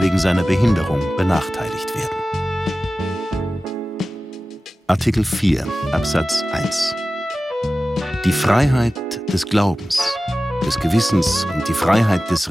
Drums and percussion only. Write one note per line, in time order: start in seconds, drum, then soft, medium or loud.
0.01 snare loud
0.01 closed hi-hat medium
0.19 kick medium
0.35 open hi-hat medium
0.67 kick medium
0.67 closed hi-hat medium
1.01 closed hi-hat medium
1.18 closed hi-hat soft
1.34 snare medium
1.34 closed hi-hat medium
1.67 closed hi-hat medium
2.01 closed hi-hat medium
2.34 closed hi-hat medium
2.66 snare loud
2.66 closed hi-hat medium
2.84 kick medium
2.84 closed hi-hat soft
3.00 open hi-hat medium
3.33 kick medium
3.33 closed hi-hat medium
3.67 closed hi-hat soft
3.99 snare loud
3.99 closed hi-hat medium
4.33 closed hi-hat soft
4.51 closed hi-hat soft
4.66 closed hi-hat medium
4.99 closed hi-hat medium
5.16 kick medium
5.32 snare medium
5.32 closed hi-hat medium
5.49 kick medium
5.65 open hi-hat medium
5.98 kick medium
5.98 closed hi-hat medium
6.31 closed hi-hat medium
6.48 closed hi-hat soft
6.63 snare loud
6.63 closed hi-hat medium
6.97 closed hi-hat medium
7.30 closed hi-hat medium
7.63 closed hi-hat medium
7.96 snare medium
7.96 closed hi-hat medium
8.13 kick medium
8.13 closed hi-hat soft
8.29 open hi-hat medium
8.61 kick medium
8.61 closed hi-hat medium
8.80 snare soft
8.95 closed hi-hat medium
9.28 snare loud
9.28 closed hi-hat medium
9.61 closed hi-hat medium
9.79 snare soft
9.79 closed hi-hat soft
9.95 closed hi-hat medium
10.28 closed hi-hat medium
10.61 snare loud
10.61 closed hi-hat medium
10.78 kick medium
10.94 open hi-hat medium
11.27 kick medium
11.27 closed hi-hat medium
11.45 snare soft
11.60 closed hi-hat medium
11.77 closed hi-hat soft
11.93 snare loud
11.93 closed hi-hat medium
12.26 closed hi-hat medium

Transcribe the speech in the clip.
wegen seiner Behinderung benachteiligt werden. Artikel 4 Absatz 1 Die Freiheit des Glaubens, des Gewissens und die Freiheit des